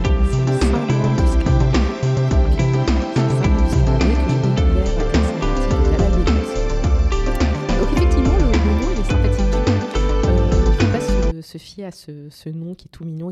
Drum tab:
HH |x-oxxxoxxxoxx-ox|x-oxxxoxxxoxxxox|x-oxxxoxxxoxx-ox|x-oxxxoxxxoxx-ox|
SD |----o-------o---|----o-o-----o---|----o-------o---|----o-o-----o---|
BD |o-------o-o-----|o-------o-o-----|o-------o-o-----|o-------o-o-----|

HH |x-oxxxoxxxoxx-ox|
SD |----o-------o---|
BD |o-------o-o-----|